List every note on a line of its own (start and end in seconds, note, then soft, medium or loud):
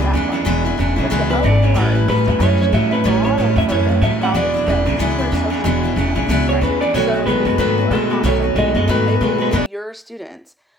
0.00 0.11 C#2 loud
0.00 0.11 E2 medium
0.00 0.11 B2 loud
0.00 0.12 E3 medium
0.00 0.14 G#3 medium
0.00 0.14 D4 medium
0.00 0.13 E4 medium
0.00 0.43 D5 medium
0.13 0.31 E2 medium
0.13 0.43 E2 medium
0.13 0.31 C#3 medium
0.13 0.33 E3 medium
0.13 0.33 G#3 medium
0.13 0.32 D4 medium
0.13 0.30 E4 medium
0.32 0.45 E2 medium
0.32 0.45 C#3 medium
0.32 0.45 E3 soft
0.32 0.45 G#3 medium
0.32 0.45 D4 medium
0.32 0.46 E4 medium
0.45 0.75 E1 loud
0.45 0.65 E2 loud
0.45 0.76 E2 medium
0.45 0.65 B2 medium
0.45 0.76 B2 loud
0.45 0.65 E3 loud
0.45 0.65 G#3 medium
0.45 0.65 D4 medium
0.45 0.63 E4 loud
0.65 0.77 E3 medium
0.65 0.78 G#3 medium
0.65 0.79 D4 medium
0.65 0.78 E4 medium
0.78 0.96 E1 medium
0.78 0.96 E2 medium
0.78 0.96 C#3 medium
0.78 0.97 E3 medium
0.78 0.97 G#3 medium
0.78 0.97 D4 medium
0.78 0.95 E4 medium
0.96 1.10 B1 medium
0.96 1.10 E2 medium
0.96 1.10 C#3 medium
0.96 1.10 E3 medium
0.96 1.10 G#3 medium
0.96 1.11 D4 medium
0.96 1.10 E4 medium
1.10 1.40 C#2 medium
1.10 1.30 E2 medium
1.10 1.41 E2 medium
1.10 1.30 B2 loud
1.10 1.41 B2 medium
1.10 1.30 E3 medium
1.10 1.30 G#3 loud
1.10 1.30 D4 loud
1.10 1.29 E4 loud
1.30 1.42 E3 soft
1.30 1.43 G#3 soft
1.30 1.43 D4 medium
1.30 1.43 E4 medium
1.30 1.45 B4 medium
1.43 1.73 G#1 medium
1.43 1.61 E2 medium
1.43 1.61 C#3 medium
1.43 1.62 E3 medium
1.43 1.62 G#3 medium
1.43 1.62 D4 medium
1.43 1.61 E4 medium
1.43 1.64 D5 medium
1.62 1.75 E2 medium
1.62 1.75 C#3 medium
1.62 1.74 E3 soft
1.62 1.75 G#3 soft
1.62 1.76 D4 soft
1.62 1.76 E4 medium
1.62 1.77 C#5 medium
1.74 2.05 A1 loud
1.74 1.94 A2 medium
1.74 2.06 A2 medium
1.74 1.95 E3 medium
1.74 2.06 E3 medium
1.74 1.95 G3 medium
1.74 1.95 C#4 medium
1.74 1.93 E4 medium
1.74 2.09 B4 medium
1.95 2.08 G3 soft
1.95 2.09 C#4 soft
1.95 2.08 E4 medium
2.08 2.25 A1 medium
2.08 2.25 A2 medium
2.08 2.27 E3 medium
2.08 2.26 F#3 medium
2.08 2.28 G3 medium
2.08 2.28 C#4 medium
2.08 2.26 E4 medium
2.08 2.42 B4 medium
2.27 2.39 E2 medium
2.27 2.39 A2 medium
2.27 2.39 F#3 medium
2.27 2.40 G3 soft
2.27 2.41 C#4 medium
2.27 2.41 E4 medium
2.40 2.69 F#2 medium
2.40 2.59 A2 medium
2.40 2.71 A2 medium
2.40 2.60 E3 medium
2.40 2.71 E3 medium
2.40 2.60 G3 medium
2.40 2.60 C#4 medium
2.40 2.58 E4 medium
2.40 2.60 C#5 medium
2.59 2.72 G3 soft
2.59 2.73 C#4 soft
2.59 2.73 E4 medium
2.59 2.74 C#5 medium
2.72 3.02 A2 medium
2.72 2.90 A2 medium
2.72 2.92 E3 medium
2.72 2.90 F#3 medium
2.72 2.92 G3 medium
2.72 2.92 C#4 medium
2.72 2.90 E4 medium
2.72 2.92 E5 medium
2.91 3.04 A2 medium
2.91 3.04 F#3 medium
2.91 3.04 G3 soft
2.91 3.04 C#4 soft
2.91 3.05 E4 medium
2.91 3.06 B4 medium
3.04 3.34 A1 loud
3.04 3.24 A2 medium
3.04 3.35 A2 medium
3.04 3.24 E3 medium
3.04 3.35 E3 medium
3.04 3.25 G3 medium
3.04 3.24 C#4 medium
3.04 3.22 E4 medium
3.04 3.23 C#5 medium
3.23 3.37 G3 soft
3.23 3.38 C#4 medium
3.23 3.37 E4 medium
3.23 3.57 C#5 medium
3.38 3.55 A1 medium
3.38 3.55 A2 medium
3.38 3.57 E3 medium
3.38 3.55 F#3 medium
3.38 3.57 G3 medium
3.38 3.56 C#4 medium
3.38 3.55 E4 medium
3.56 3.69 E2 medium
3.56 3.68 A2 medium
3.56 3.69 F#3 medium
3.56 3.68 G3 soft
3.56 3.69 C#4 soft
3.56 3.69 E4 medium
3.56 3.63 E5 loud
3.69 3.99 F#2 medium
3.69 3.89 A2 medium
3.69 3.99 A2 medium
3.69 3.89 E3 medium
3.69 4.00 E3 loud
3.69 3.89 G3 medium
3.69 3.89 C#4 medium
3.69 3.87 E4 medium
3.69 4.03 C#5 medium
3.89 4.02 G3 soft
3.89 4.03 C#4 medium
3.89 4.02 E4 medium
4.02 4.31 A2 medium
4.02 4.19 A2 medium
4.02 4.22 E3 medium
4.02 4.20 F#3 medium
4.02 4.22 G3 medium
4.02 4.22 C#4 medium
4.02 4.20 E4 medium
4.02 4.09 E5 loud
4.21 4.33 A2 medium
4.21 4.34 F#3 medium
4.21 4.35 G3 soft
4.21 4.36 C#4 soft
4.21 4.35 E4 medium
4.21 4.36 F#5 loud
4.34 4.64 E1 loud
4.34 4.64 E2 medium
4.34 4.54 E2 medium
4.34 4.65 B2 loud
4.34 4.54 B2 medium
4.34 4.55 E3 medium
4.34 4.54 G#3 medium
4.34 4.54 D4 medium
4.34 4.53 E4 medium
4.34 5.62 D5 medium
4.54 4.66 E3 soft
4.54 4.67 G#3 soft
4.54 4.68 D4 medium
4.54 4.67 E4 medium
4.66 4.85 E1 medium
4.66 4.84 E2 medium
4.66 4.84 C#3 medium
4.66 4.86 E3 medium
4.66 4.86 G#3 medium
4.66 4.86 D4 medium
4.66 4.85 E4 medium
4.86 4.98 B1 medium
4.86 4.97 E2 medium
4.86 4.99 C#3 medium
4.86 4.99 E3 soft
4.86 4.99 G#3 medium
4.86 4.99 D4 medium
4.86 5.00 E4 medium
4.99 5.29 C#2 medium
4.99 5.29 E2 medium
4.99 5.19 E2 medium
4.99 5.29 B2 loud
4.99 5.19 B2 loud
4.99 5.19 E3 medium
4.99 5.19 G#3 medium
4.99 5.18 D4 medium
4.99 5.17 E4 loud
5.18 5.31 E3 medium
5.18 5.32 G#3 medium
5.18 5.33 D4 medium
5.18 5.32 E4 medium
5.32 5.49 E2 medium
5.32 5.61 E2 medium
5.32 5.49 C#3 medium
5.32 5.51 E3 medium
5.32 5.51 G#3 medium
5.32 5.50 D4 medium
5.32 5.49 E4 medium
5.50 5.63 E2 medium
5.50 5.63 C#3 medium
5.50 5.64 E3 medium
5.50 5.64 G#3 medium
5.50 5.65 D4 medium
5.50 5.64 E4 medium
5.64 5.94 E1 loud
5.64 5.94 E2 medium
5.64 5.84 E2 loud
5.64 5.94 B2 loud
5.64 5.84 B2 medium
5.64 5.84 E3 medium
5.64 5.84 G#3 medium
5.64 5.83 D4 loud
5.64 5.82 E4 loud
5.83 5.95 E3 medium
5.83 5.96 G#3 medium
5.83 5.97 D4 medium
5.83 5.97 E4 medium
5.96 6.14 E1 medium
5.96 6.14 E2 medium
5.96 6.14 C#3 loud
5.96 6.16 E3 medium
5.96 6.16 G#3 medium
5.96 6.15 D4 medium
5.96 6.14 E4 medium
6.15 6.28 B1 medium
6.15 6.27 E2 medium
6.15 6.28 C#3 medium
6.15 6.30 E3 soft
6.15 6.30 G#3 medium
6.15 6.29 D4 medium
6.15 6.29 E4 medium
6.29 6.58 C#2 loud
6.29 6.59 E2 medium
6.29 6.49 E2 medium
6.29 6.59 B2 medium
6.29 6.49 B2 medium
6.29 6.49 E3 medium
6.29 6.49 G#3 medium
6.29 6.47 D4 medium
6.29 6.46 E4 loud
6.47 6.60 E3 soft
6.47 6.62 G#3 medium
6.47 6.62 D4 medium
6.47 6.61 E4 medium
6.47 6.63 C#5 medium
6.61 6.79 E2 medium
6.61 6.91 E2 medium
6.61 6.79 C#3 medium
6.61 6.81 E3 medium
6.61 6.81 G#3 medium
6.61 6.81 D4 medium
6.61 6.80 E4 medium
6.61 6.81 B4 medium
6.80 6.92 E2 medium
6.80 6.93 C#3 medium
6.80 6.94 E3 soft
6.80 6.95 G#3 soft
6.80 6.95 D4 medium
6.80 6.94 E4 medium
6.80 6.95 D5 medium
6.93 7.23 B1 medium
6.93 7.24 B2 medium
6.93 7.13 B2 medium
6.93 7.14 D#3 medium
6.93 7.24 F#3 medium
6.93 7.14 A3 medium
6.93 7.14 B3 medium
6.93 7.12 F#4 medium
6.93 7.25 C#5 medium
7.13 7.27 A3 soft
7.13 7.28 B3 medium
7.13 7.27 F#4 medium
7.26 7.44 B1 medium
7.26 7.43 B2 medium
7.26 7.46 D#3 medium
7.26 7.44 G#3 medium
7.26 7.46 A3 medium
7.26 7.58 B4 medium
7.30 7.45 B3 medium
7.30 7.44 F#4 medium
7.45 7.57 F#2 medium
7.45 7.58 B2 medium
7.45 7.58 G#3 medium
7.45 7.58 A3 soft
7.45 7.59 B3 soft
7.45 7.59 F#4 medium
7.58 7.88 G#2 medium
7.58 7.78 B2 medium
7.58 7.89 B2 medium
7.58 7.78 D#3 medium
7.58 7.89 F#3 loud
7.58 7.78 A3 medium
7.58 7.78 B3 medium
7.58 7.77 F#4 medium
7.58 7.93 B4 medium
7.78 7.91 A3 soft
7.78 7.92 B3 medium
7.78 7.91 F#4 medium
7.91 8.20 B2 medium
7.91 8.09 B2 medium
7.91 8.11 D#3 medium
7.91 8.09 G#3 loud
7.91 8.11 A3 medium
7.91 8.10 B3 medium
7.91 8.25 A4 medium
7.95 8.09 F#4 medium
8.10 8.22 B2 medium
8.10 8.23 G#3 medium
8.10 8.23 A3 soft
8.10 8.24 B3 soft
8.10 8.24 F#4 medium
8.23 8.53 B1 loud
8.23 8.43 B2 medium
8.23 8.54 B2 medium
8.23 8.43 D#3 medium
8.23 8.54 F#3 loud
8.23 8.43 A3 medium
8.23 8.43 B3 medium
8.23 8.41 F#4 loud
8.23 8.58 C#5 medium
8.42 8.56 A3 soft
8.42 8.57 B3 soft
8.42 8.56 F#4 medium
8.56 8.73 B1 medium
8.56 8.73 B2 medium
8.56 8.75 D#3 medium
8.56 8.73 G#3 medium
8.56 8.76 A3 medium
8.56 8.75 B3 medium
8.56 8.74 F#4 medium
8.56 8.76 D#5 medium
8.75 8.87 F#2 medium
8.75 8.87 B2 medium
8.75 8.87 G#3 medium
8.75 8.88 A3 soft
8.75 8.88 B3 soft
8.75 8.88 F#4 medium
8.75 8.90 D#5 loud
8.88 9.17 G#2 medium
8.88 9.07 B2 medium
8.88 9.18 B2 medium
8.88 9.07 D#3 medium
8.88 9.18 F#3 medium
8.88 9.08 A3 medium
8.88 9.08 B3 medium
8.88 9.06 F#4 medium
8.88 9.41 B4 loud
9.08 9.20 A3 soft
9.08 9.21 B3 soft
9.08 9.21 F#4 medium
9.21 9.50 B2 loud
9.21 9.38 B2 medium
9.21 9.40 D#3 medium
9.21 9.38 G#3 medium
9.21 9.40 A3 medium
9.21 9.39 B3 medium
9.21 9.37 F#4 medium
9.38 9.52 B2 medium
9.38 9.52 G#3 medium
9.38 9.53 A3 soft
9.38 9.53 B3 soft
9.38 9.52 F#4 medium
9.38 9.47 B4 medium
9.51 9.66 E1 loud
9.51 9.66 E2 medium
9.51 9.66 B2 medium
9.51 9.66 B2 loud
9.51 9.66 E3 medium
9.51 9.66 G#3 medium
9.51 9.66 D4 medium
9.51 9.66 E4 medium
9.56 9.66 D5 loud